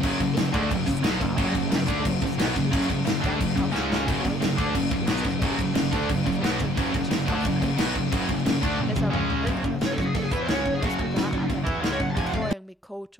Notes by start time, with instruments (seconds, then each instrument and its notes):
0.03 picked electric bass F#1, distorted electric guitar F#2 C#3 F#3, kick, crash
0.20 picked electric bass F#1, distorted electric guitar F#2 C#3, kick, crash
0.37 picked electric bass F#1, distorted electric guitar F#2 C#3, snare, crash
0.53 picked electric bass D2, distorted electric guitar D3 A3 D4, kick, crash
0.71 picked electric bass F#1, distorted electric guitar F#2 C#3, kick, crash
0.86 picked electric bass F#1, distorted electric guitar F#2 C#3, kick, crash
1.03 picked electric bass B1, distorted electric guitar B2 F#3 B3, snare, crash
1.20 picked electric bass F#1, distorted electric guitar F#2 C#3, kick, crash
1.37 picked electric bass F#1, distorted electric guitar F#2 C#3 F#3, kick, crash
1.55 picked electric bass F#1, distorted electric guitar F#2 C#3, kick, crash
1.71 picked electric bass F#1, distorted electric guitar F#2 C#3, snare, crash
1.87 picked electric bass D2, distorted electric guitar D3 A3 D4, kick, crash
2.05 picked electric bass F#1, distorted electric guitar F#2 C#3, kick, crash
2.22 picked electric bass F#1, distorted electric guitar F#2 C#3, kick, crash
2.39 picked electric bass B1, distorted electric guitar B2 F#3 B3, snare, crash
2.54 picked electric bass F#1, distorted electric guitar F#2 C#3, kick, crash
2.71 picked electric bass F#1, distorted electric guitar F#2 C#3 F#3, kick, crash
2.87 picked electric bass F#1, distorted electric guitar F#2 C#3, kick, crash
3.05 picked electric bass F#1, distorted electric guitar F#2 C#3, snare, crash
3.20 picked electric bass D2, distorted electric guitar D3 A3 D4, kick, crash
3.38 picked electric bass F#1, distorted electric guitar F#2 C#3, kick, crash
3.55 picked electric bass F#1, distorted electric guitar F#2 C#3, kick, crash
3.72 picked electric bass C#2, distorted electric guitar C#3 G#3 C#4, snare
3.92 snare
4.05 picked electric bass F#1, distorted electric guitar F#2 C#3 F#3, kick, crash
4.23 picked electric bass F#1, distorted electric guitar F#2 C#3, kick, crash
4.40 picked electric bass F#1, distorted electric guitar F#2 C#3, snare, crash
4.56 picked electric bass D2, distorted electric guitar D3 A3 D4, kick, crash
4.75 picked electric bass F#1, distorted electric guitar F#2 C#3, kick, crash
4.91 picked electric bass F#1, distorted electric guitar F#2 C#3, kick, crash
5.07 picked electric bass B1, distorted electric guitar B2 F#3 B3, snare, crash
5.24 picked electric bass F#1, distorted electric guitar F#2 C#3, kick, crash
5.42 picked electric bass F#1, distorted electric guitar F#2 C#3 F#3, kick, crash
5.58 picked electric bass F#1, distorted electric guitar F#2 C#3, kick, crash
5.75 picked electric bass F#1, distorted electric guitar F#2 C#3, snare, crash
5.92 picked electric bass D2, distorted electric guitar D3 A3 D4, kick, crash
6.09 picked electric bass F#1, distorted electric guitar F#2 C#3, kick, crash
6.26 picked electric bass F#1, distorted electric guitar F#2 C#3, kick, crash
6.43 picked electric bass B1, distorted electric guitar B2 F#3 B3, snare, crash
6.60 picked electric bass F#1, distorted electric guitar F#2 C#3, kick, crash
6.77 picked electric bass F#1, distorted electric guitar F#2 C#3 F#3, kick, crash
6.94 picked electric bass F#1, distorted electric guitar F#2 C#3, kick, crash
7.10 picked electric bass F#1, distorted electric guitar F#2 C#3, snare, crash
7.27 picked electric bass D2, distorted electric guitar D3 A3 D4, kick, crash
7.45 picked electric bass F#1, distorted electric guitar F#2 C#3, kick, crash
7.62 picked electric bass F#1, distorted electric guitar F#2 C#3, kick, crash
7.78 picked electric bass B1, distorted electric guitar B2 F#3 B3, snare, crash
7.95 picked electric bass F#1, distorted electric guitar F#2 C#3, kick, crash
8.12 picked electric bass F#1, distorted electric guitar F#2 C#3 F#3, kick, crash
8.29 picked electric bass F#1, distorted electric guitar F#2 C#3, kick, crash
8.45 picked electric bass F#1, distorted electric guitar F#2 C#3, snare, crash
8.61 picked electric bass D2, distorted electric guitar D3 A3 D4, kick, crash
8.79 picked electric bass F#1, distorted electric guitar F#2 C#3, high tom
8.96 picked electric bass F#1, distorted electric guitar F#2 C#3, kick
9.11 picked electric bass C#2, distorted electric guitar C#3 G#3 C#4, mid tom
9.30 floor tom
9.44 picked electric bass F#1, distorted electric guitar F#2 C#3 F#3, kick, crash
9.63 picked electric bass F#1, distorted electric guitar F#2 C#3, kick
9.81 picked electric bass F#1, distorted electric guitar F#2 C#3, snare, crash
9.87 lead electric guitar C#5
9.91 lead electric guitar A4
9.97 picked electric bass F#1, distorted electric guitar F#2 C#3, lead electric guitar F#4, kick
10.05 lead electric guitar G#4
10.14 picked electric bass F#1, distorted electric guitar F#2 C#3, lead electric guitar A4, kick, crash
10.23 lead electric guitar G#4
10.32 picked electric bass E2, distorted electric guitar E3 B3 E4, lead electric guitar B4, kick
10.42 lead electric guitar C5
10.48 picked electric bass C#2, distorted electric guitar C#3 G#3 C#4, lead electric guitar C#5, snare, crash
10.66 picked electric bass F#1, distorted electric guitar F#2 C#3, kick
10.74 lead electric guitar G#4
10.82 picked electric bass F#1, distorted electric guitar F#2 C#3 F#3, lead electric guitar F#4, kick, crash
10.99 picked electric bass F#1, distorted electric guitar F#2 C#3, kick
11.16 picked electric bass F#1, distorted electric guitar F#2 C#3, snare, crash
11.33 picked electric bass F#1, distorted electric guitar F#2 C#3, kick
11.50 picked electric bass F#1, distorted electric guitar F#2 C#3, kick, crash
11.64 picked electric bass E2, distorted electric guitar E3 B3 E4, kick
11.81 picked electric bass C#2, distorted electric guitar C#3 G#3 C#4, snare, crash
11.93 lead electric guitar C#5
11.98 picked electric bass F#1, distorted electric guitar F#2 C#3, lead electric guitar F#5, kick
12.11 lead electric guitar A5
12.15 picked electric bass F1, distorted electric guitar F2 C3 F3, lead electric guitar G#5, kick, crash
12.26 lead electric guitar F#5
12.32 picked electric bass F1, distorted electric guitar F2 C3, lead electric guitar F5, kick
12.42 lead electric guitar D5